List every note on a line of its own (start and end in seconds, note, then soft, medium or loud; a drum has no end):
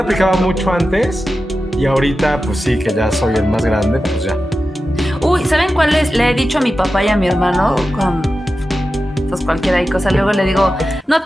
0.00 6.34 E3 medium
0.00 2.62 G3 medium
0.00 6.34 F#4 medium
0.00 0.19 E5 loud
0.10 0.26 E1 medium
0.10 0.25 G3 medium
0.10 0.25 E4 medium
0.10 0.25 F#4 medium
0.10 closed hi-hat medium
0.20 0.53 C#5 medium
0.33 0.58 E1 loud
0.33 0.48 G3 medium
0.33 0.48 E4 medium
0.33 0.48 F#4 medium
0.33 snare loud
0.33 closed hi-hat medium
0.55 0.73 F#1 medium
0.55 0.71 G3 medium
0.55 0.71 E4 medium
0.55 0.71 G4 medium
0.55 1.91 B4 medium
0.55 closed hi-hat medium
0.80 0.96 E1 loud
0.80 0.94 G3 medium
0.80 0.94 E4 medium
0.80 0.94 F#4 loud
0.80 kick loud
0.80 closed hi-hat medium
1.03 1.18 G3 medium
1.03 1.18 E4 medium
1.03 1.18 F#4 medium
1.03 kick medium
1.03 closed hi-hat medium
1.15 1.23 E1 medium
1.26 1.43 E1 loud
1.26 1.41 G3 medium
1.26 1.41 E4 medium
1.26 1.41 F#4 loud
1.26 snare loud
1.26 closed hi-hat medium
1.50 1.66 E1 loud
1.50 1.64 G3 medium
1.50 1.64 E4 medium
1.50 1.64 F#4 medium
1.50 closed hi-hat medium
1.73 1.89 E1 loud
1.73 1.87 G3 loud
1.73 1.87 E4 loud
1.73 1.87 F#4 loud
1.73 kick medium
1.73 closed hi-hat medium
1.96 2.13 E1 loud
1.96 2.11 G3 medium
1.96 2.11 E4 medium
1.96 2.11 A4 medium
1.96 closed hi-hat medium
2.19 2.36 E1 loud
2.19 2.34 G3 medium
2.19 2.34 E4 medium
2.19 2.34 F#4 medium
2.19 snare loud
2.19 closed hi-hat medium
2.43 2.59 C#2 medium
2.43 2.57 G3 medium
2.43 2.57 E4 medium
2.43 2.57 F#4 medium
2.43 closed hi-hat medium
2.66 2.82 D2 loud
2.66 2.80 D4 loud
2.66 4.50 D4 medium
2.66 2.80 E4 loud
2.66 2.80 F#4 loud
2.66 kick loud
2.66 closed hi-hat medium
2.88 3.04 D4 medium
2.88 3.04 E4 medium
2.88 3.04 F#4 medium
2.88 3.10 C#5 medium
2.88 closed hi-hat medium
3.01 3.09 D2 medium
3.11 3.29 D2 loud
3.11 3.27 D4 medium
3.11 3.27 E4 medium
3.11 3.27 F#4 medium
3.11 3.24 D5 medium
3.11 snare loud
3.11 closed hi-hat medium
3.23 3.35 F#5 loud
3.34 3.52 D2 medium
3.34 3.50 D4 medium
3.34 3.50 E4 medium
3.34 3.50 F#4 medium
3.34 3.83 E5 loud
3.34 closed hi-hat medium
3.59 3.75 D2 loud
3.59 3.73 D4 medium
3.59 3.73 E4 medium
3.59 3.73 F#4 loud
3.59 kick medium
3.59 closed hi-hat medium
3.81 3.98 D2 medium
3.81 3.97 D4 medium
3.81 3.97 E4 medium
3.81 3.97 F#4 medium
3.81 4.05 D5 medium
3.81 closed hi-hat medium
4.04 4.22 D2 loud
4.04 4.20 D4 medium
4.04 4.20 E4 medium
4.04 4.20 F#4 medium
4.04 4.29 C#5 medium
4.04 snare loud
4.04 closed hi-hat medium
4.27 4.45 C#2 medium
4.27 4.43 D4 medium
4.27 4.43 E4 medium
4.27 4.43 F#4 medium
4.27 5.64 D5 medium
4.27 closed hi-hat medium
4.52 4.68 D2 loud
4.52 6.36 C#3 medium
4.52 4.66 D4 medium
4.52 4.66 E4 medium
4.52 4.66 F#4 loud
4.52 kick loud
4.52 closed hi-hat medium
4.75 4.90 D4 medium
4.75 4.90 E4 medium
4.75 4.90 F#4 medium
4.75 closed hi-hat medium
4.87 4.95 D2 loud
4.98 5.15 D2 loud
4.98 5.13 D4 medium
4.98 5.13 E4 medium
4.98 5.13 F#4 medium
4.98 snare loud
4.98 closed hi-hat medium
5.22 5.38 D2 loud
5.22 5.36 D4 medium
5.22 5.36 E4 medium
5.22 5.36 F#4 medium
5.22 closed hi-hat medium
5.45 5.61 D2 loud
5.45 5.59 D4 loud
5.45 5.59 E4 loud
5.45 5.59 F#4 loud
5.45 kick medium
5.45 closed hi-hat medium
5.68 5.85 D2 medium
5.68 5.83 D4 medium
5.68 5.83 E4 medium
5.68 5.83 F#4 medium
5.68 closed hi-hat medium
5.91 6.08 D2 loud
5.91 6.06 D4 medium
5.91 6.06 E4 medium
5.91 6.06 F#4 medium
5.91 snare loud
5.91 closed hi-hat medium
6.15 6.31 F#1 medium
6.15 6.29 D4 medium
6.15 6.29 E4 medium
6.15 6.29 F#4 medium
6.15 closed hi-hat medium
6.38 6.54 G1 loud
6.38 10.07 D3 medium
6.38 6.52 B3 loud
6.38 11.01 B3 medium
6.38 6.52 D4 loud
6.38 6.53 G4 loud
6.38 10.07 G4 medium
6.38 kick loud
6.38 closed hi-hat medium
6.60 6.76 B3 medium
6.60 6.76 D4 medium
6.60 6.76 G4 medium
6.60 6.97 B4 medium
6.60 closed hi-hat medium
6.73 6.81 G1 loud
6.85 7.01 G1 loud
6.85 6.99 B3 medium
6.85 6.99 D4 medium
6.85 6.99 G4 medium
6.85 snare loud
6.85 closed hi-hat medium
6.95 7.07 D5 medium
7.06 7.24 G1 loud
7.06 7.22 B3 medium
7.06 7.22 D4 medium
7.06 7.22 G4 medium
7.06 7.31 E5 medium
7.06 closed hi-hat medium
7.30 7.47 G1 medium
7.30 7.46 B3 medium
7.30 7.46 D4 medium
7.30 7.46 G4 loud
7.30 7.42 F#5 loud
7.30 kick medium
7.30 closed hi-hat medium
7.41 7.54 G5 medium
7.53 7.71 G1 loud
7.53 7.69 B3 medium
7.53 7.69 D4 medium
7.53 7.69 E4 medium
7.53 8.01 A5 loud
7.53 closed hi-hat medium
7.77 7.94 G1 loud
7.77 7.92 B3 medium
7.77 7.92 D4 medium
7.77 7.92 G4 medium
7.77 snare medium
7.77 closed hi-hat medium
7.99 8.17 F#1 medium
7.99 8.15 B3 medium
7.99 8.15 D4 medium
7.99 8.15 G4 medium
7.99 9.82 G5 medium
7.99 closed hi-hat medium
8.24 8.40 G1 loud
8.24 8.38 B3 medium
8.24 8.39 D4 medium
8.24 8.38 G4 loud
8.24 kick loud
8.24 closed hi-hat medium
8.47 8.62 B3 medium
8.47 8.62 D4 medium
8.47 8.62 G4 medium
8.47 kick medium
8.47 closed hi-hat medium
8.59 8.67 G1 loud
8.71 8.87 G1 loud
8.71 8.85 B3 medium
8.71 8.85 D4 medium
8.71 8.85 G4 medium
8.71 snare loud
8.71 closed hi-hat medium
8.94 9.10 G1 loud
8.94 9.08 B3 medium
8.94 9.08 D4 medium
8.94 9.08 G4 medium
8.94 closed hi-hat medium
9.17 9.33 G1 loud
9.17 9.31 B3 loud
9.17 9.31 D4 loud
9.17 9.31 G4 loud
9.17 kick medium
9.17 closed hi-hat medium
9.40 9.57 G1 medium
9.40 9.55 B3 medium
9.40 9.55 D4 medium
9.40 9.55 G4 medium
9.40 closed hi-hat medium
9.63 9.80 G1 loud
9.63 9.78 B3 medium
9.63 9.78 D4 medium
9.63 9.78 G4 medium
9.63 snare loud
9.63 closed hi-hat medium
9.87 10.12 G1 medium
9.87 10.01 B3 medium
9.87 10.01 D4 medium
9.87 10.01 G4 medium
9.87 closed hi-hat medium
10.10 10.26 A1 loud
10.10 11.01 C#3 medium
10.10 10.25 B3 loud
10.10 10.25 C#4 loud
10.10 10.25 A4 loud
10.10 11.01 A4 medium
10.10 kick loud
10.10 closed hi-hat medium
10.32 10.48 B3 medium
10.32 10.48 C#4 medium
10.32 10.48 A4 medium
10.32 10.54 D5 medium
10.32 closed hi-hat medium
10.45 10.53 A1 medium
10.55 10.73 A1 loud
10.55 10.71 B3 medium
10.55 10.71 C#4 medium
10.55 10.71 A4 medium
10.55 10.67 E5 medium
10.55 snare loud
10.55 closed hi-hat medium
10.67 10.80 F#5 medium
10.79 10.96 A1 loud
10.79 10.94 B3 medium
10.79 10.94 C#4 medium
10.79 10.94 A4 medium
10.79 11.01 E5 loud
10.79 closed hi-hat medium